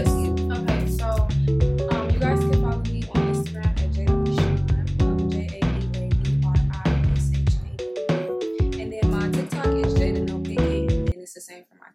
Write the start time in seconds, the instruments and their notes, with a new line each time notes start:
Already playing: tine electric piano B4
0.04 upright bass E2, tine electric piano E3 G3 C#4 F#4, kick, closed hi-hat
0.25 closed hi-hat
0.37 closed hi-hat
0.55 muted upright bass stroke, closed hi-hat
0.68 upright bass B1, snare, closed hi-hat
0.87 closed hi-hat
0.99 closed hi-hat
1.17 kick, closed hi-hat
1.29 upright bass C#2, closed hi-hat
1.48 tine electric piano E4 A4, closed hi-hat
1.60 tine electric piano F#4 B4, kick, closed hi-hat
1.78 tine electric piano G4 C#5, muted upright bass stroke, closed hi-hat
1.91 upright bass E2, snare, closed hi-hat
2.10 kick, snare, closed hi-hat
2.22 tine electric piano D3 A3 B3 F#4, closed hi-hat
2.31 tine electric piano G4
2.41 closed hi-hat
2.53 upright bass A1, kick, closed hi-hat
2.72 closed hi-hat
2.85 closed hi-hat
3.02 muted upright bass stroke, closed hi-hat
3.14 upright bass E2, tine electric piano D3 A3 B3 G4, snare, closed hi-hat
3.34 closed hi-hat
3.46 closed hi-hat
3.63 kick, closed hi-hat
3.76 upright bass D2, closed hi-hat
3.95 closed hi-hat
4.06 tine electric piano D3 A3 B3 G4, kick, closed hi-hat
4.26 muted upright bass stroke, closed hi-hat
4.38 upright bass F#1, snare, closed hi-hat
4.57 closed hi-hat
4.68 kick, closed hi-hat
4.87 closed hi-hat
4.99 upright bass E2, tine electric piano E3 G3 C#4 F#4, kick, closed hi-hat
5.19 closed hi-hat
5.32 closed hi-hat
5.48 muted upright bass stroke, closed hi-hat
5.62 upright bass B1, snare, closed hi-hat
5.81 closed hi-hat
5.94 closed hi-hat
6.11 kick, closed hi-hat
6.25 upright bass C#2, closed hi-hat
6.42 closed hi-hat
6.55 kick, closed hi-hat
6.73 muted upright bass stroke, closed hi-hat
6.85 upright bass C#2, snare, closed hi-hat
7.04 kick, snare, closed hi-hat
7.16 closed hi-hat
7.34 closed hi-hat
7.47 kick, closed hi-hat
7.79 tine electric piano F#4 B4, closed hi-hat
7.96 tine electric piano A4 D5, closed hi-hat
8.09 tine electric piano F#4 C#5, snare, closed hi-hat
8.28 tine electric piano F#4 B4
8.41 tine electric piano E4 A4, closed hi-hat
8.58 tine electric piano C#4 F#4, kick, closed hi-hat
8.72 closed hi-hat
9.02 tine electric piano E3 G3 D4 F#4, kick, closed hi-hat
9.21 closed hi-hat
9.33 snare, closed hi-hat
9.52 snare, closed hi-hat
9.64 tine electric piano C#4 A4, closed hi-hat, mid tom
9.84 closed hi-hat, floor tom
9.96 upright bass E2, tine electric piano G3 C#4 F#4, kick, closed hi-hat
10.15 closed hi-hat
10.28 closed hi-hat
10.45 closed hi-hat
10.57 upright bass D2, tine electric piano E4 B4, snare, closed hi-hat
10.88 kick, closed hi-hat
11.06 kick, closed hi-hat